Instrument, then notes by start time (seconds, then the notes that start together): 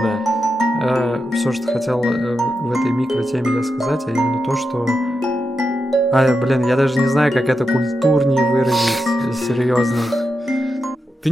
music box
Already playing: A3 C6
0.26 A5
0.43 A5
0.60 A#3 A#5
0.96 F4
1.32 A#3
1.68 D5
2.03 A#3
2.39 A#5
2.75 C4 C6
3.10 G#4
3.45 C4 D#6
3.80 D#5 C6
4.15 C4 A#5
4.51 C6
4.87 B3 B5
5.22 F4 G#5
5.59 B3 G#5
5.93 C#5
6.27 B3 C#6
6.63 B5
6.96 A#3 C#6
7.32 F#4
7.68 A#3 F#6
8.02 C#5 C#6
8.37 A#3 A#5
8.72 A#5 C#6
9.06 A#3 D6
9.42 F4
9.76 A#3 D6
10.12 D5
10.48 C4
10.84 C6